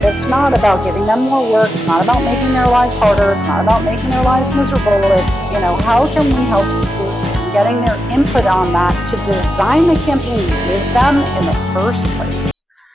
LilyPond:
<<
  \new Staff \with { instrumentName = "Analog synth pad" } { \time 4/4 \key fis \dorian \tempo 4 = 115 <gis' e'' b'' e'''>1 | r1 | r1 | r1 |
r1 | <a' fis'' cis''' e'''>1 | }
  \new Staff \with { instrumentName = "Clean electric guitar" } { \time 4/4 \key fis \dorian g''16 cis''8. gis'4 r2 | cis'8 dis'8 e'4 fis'8 e'4 r8 | cis'8 dis'8 e'8 fis'4 e'4 r8 | cis'8 dis'8 e'4 fis'8 e'4 r8 |
b4 dis'4 dis'4. r8 | e'4 e'16 fis'8. a'4. r8 | }
  \new Staff \with { instrumentName = "Overdriven electric guitar" } { \time 4/4 \key fis \dorian <e, b, e gis b e'>8 <e, b, e gis b e'>8 <e, b, e gis b e'>8 <e, b, e gis b e'>8 <e, b, e gis b e'>8 <e, b, e gis b e'>8 <e, b, e gis b e'>8 <e, b, e gis b e'>8 | <fis, cis fis a cis' a'>8 <fis a cis' a'>8 <fis a cis' a'>8 <fis a cis' a'>8 <fis, cis fis a cis' a'>4 <fis a cis' a'>8 <fis a cis' a'>8 | <fis, cis fis a cis' a'>8 <fis a cis' a'>8 <fis a cis' a'>8 <fis a cis' a'>8 <fis, cis fis a cis' a'>4 <fis a cis' a'>8 <fis a cis' a'>8 | <a, e a cis' a'>8 <a cis' a'>8 <e a cis' a'>8 <a cis' a'>8 <a, e a cis' a'>4 <e a cis' a'>8 <gis, dis gis b dis' gis'>8 |
<gis, dis gis b dis' gis'>8 <gis b dis' gis'>8 <gis b dis' gis'>8 <gis b dis' gis'>8 <gis, dis gis b dis' gis'>4 <gis b dis' gis'>8 <gis b dis' gis'>8 | <fis, cis fis a cis' a'>8 <fis a cis' a'>8 <fis a cis' a'>8 <fis a cis' a'>8 <fis, cis fis a cis' a'>4 <fis a cis' a'>8 <fis a cis' a'>8 | }
  \new Staff \with { instrumentName = "Picked electric bass" } { \clef bass \time 4/4 \key fis \dorian e,,4 e,,4 r2 | fis,,4 fis,,4 fis,4 fis,,4 | fis,,8 fis,,8 fis,,4 fis,,4 gis,,4 | a,,4 a,,4 a,4 a,,8 gis,,8~ |
gis,,8 gis,,8 gis,,4 gis,,4 f,,4 | fis,,4 fis,,4 fis,4 fis,,4 | }
  \new DrumStaff \with { instrumentName = "Drums" } \drummode { \time 4/4 <hh bd>8 hh8 <hh bd sn>8 hh8 r4 sn16 sn16 sn16 sn16 | <cymc bd>8 hh16 hh16 <hh bd sn>16 hh16 hh16 <hh sn>16 <hh bd>16 hh16 hh8 <hh bd sn>16 hh16 hh16 <hh sn>16 | <hh bd>16 hh16 hh16 hh16 <hh bd sn>16 hh16 hh16 sn16 <hh bd>8 hh16 hh16 <hh bd sn>16 hh16 hh16 <hh sn>16 | <hh bd>8 hh16 hh16 <hh bd sn>16 hh16 hh16 <hh sn>16 <hh bd>16 hh16 hh8 <hh bd sn>16 hh16 hh16 <hh sn>16 |
<hh bd>16 hh16 hh16 hh16 <hh bd sn>16 hh16 hh16 sn16 <hh bd>8 hh16 hh16 <hh bd sn>16 hh16 hh16 <hh sn>16 | <cymc bd>8 hh16 hh16 <hh bd sn>16 hh16 hh16 <hh sn>16 <hh bd>16 hh16 hh8 <hh bd sn>16 hh16 hh16 <hh sn>16 | }
>>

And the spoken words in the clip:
It's not about giving them more work. It's not about making their lives harder. It's not about making their lives miserable. It's, you know, how can we help support you and getting their input on that to design the campaign with them in the first place.